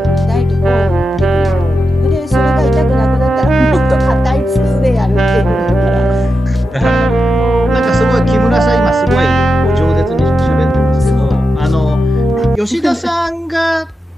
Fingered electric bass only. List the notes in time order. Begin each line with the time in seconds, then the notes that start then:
0.05 F1
1.18 F1
2.31 C2
3.43 C2
4.55 B1
5.68 B1
6.81 A#1
7.94 A#1
9.07 F1
10.19 F1
10.46 D#2
10.74 D2
11.02 C2
11.30 C2
11.60 C2
12.44 C2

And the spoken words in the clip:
痛いとこをもうグリグリやらないと。でそれが痛くなくなったらもっと硬い筒でやるっていうんだから。も うなんかすごい木村さん今すごいこう饒舌に喋ってますけどあの吉田さんが